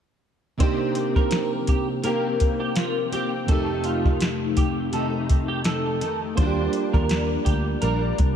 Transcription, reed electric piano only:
0.58 C3 A#3 D4 D#4
0.62 G4
3.46 F2 A3 C4
3.50 D#4 G4
6.35 A#3 D4 F4
6.40 F#4
6.47 G4

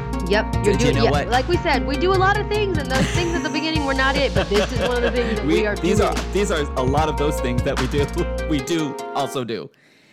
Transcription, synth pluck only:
Already playing: A#2 C#3 F3
0.13 C4
0.33 C4
0.53 A#2
0.73 C#3
0.93 A#2
1.13 F3
1.34 A#2
1.54 C#3
1.74 C4
1.94 C4
2.14 A#2
2.35 C#3
2.56 A#2
2.75 F3
2.95 A#2
3.15 C#3
3.35 C4
3.55 C4

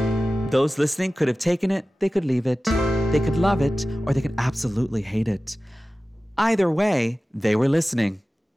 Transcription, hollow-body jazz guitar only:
Already playing: A3 E4 G4 C5
2.67 A3
2.71 E4 G4
2.78 C5

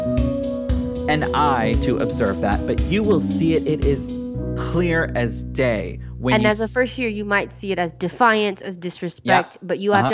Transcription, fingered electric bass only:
0.05 B2
0.69 E2
0.96 E2
1.22 E2
1.35 E2
1.61 C#3
2.13 E2
3.04 G2
3.43 E2
3.69 E3
4.34 B1

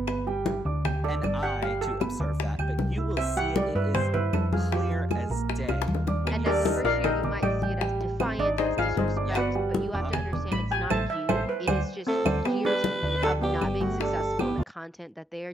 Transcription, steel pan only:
1.04 A4
1.25 D5
1.43 F#5
1.63 F5
1.81 A4
3.18 E5
3.37 F#5
3.57 D5
3.76 B4
3.95 C5
4.14 B4
4.34 A4
4.53 G#4
4.72 G4
6.46 D4 A4 A#4 D5
6.65 D#4 A4 A#4 D#5
6.85 F4 A#4 D5 F5
7.05 D#4 A4 A#4 D#5
7.43 G4 D5 D#5 G5
8.39 D4 D5
8.59 D#4 G#4 C5 D#5
8.79 F4 F5
8.98 D#4 G#4 C5 D#5
9.37 F#4 B4 D5 F#5
10.53 B5
10.72 G#5
10.91 A5
11.10 E5
11.30 C5
11.49 B4
12.07 C4
12.45 B3
12.65 D4
13.23 D4
13.41 B3
13.80 A3
14.00 D4
14.39 B3
14.59 A3

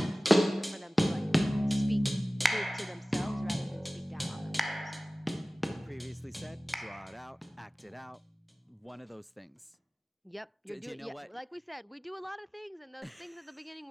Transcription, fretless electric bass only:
0.98 G#1
1.35 C#2
2.07 B1
3.13 C#2
3.49 F#1
4.21 G#1
5.64 E1
6.36 E1
7.42 E1
7.79 A1
8.50 B1

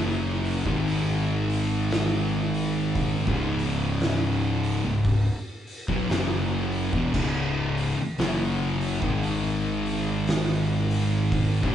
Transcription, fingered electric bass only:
Already playing: F#1
0.66 G#1
3.27 C#1
4.84 C#1
5.89 B1
6.10 F#1
6.93 E1
7.14 C#1
7.98 muted fingered electric bass stroke
8.19 F#1
9.02 G#1
11.64 C#1

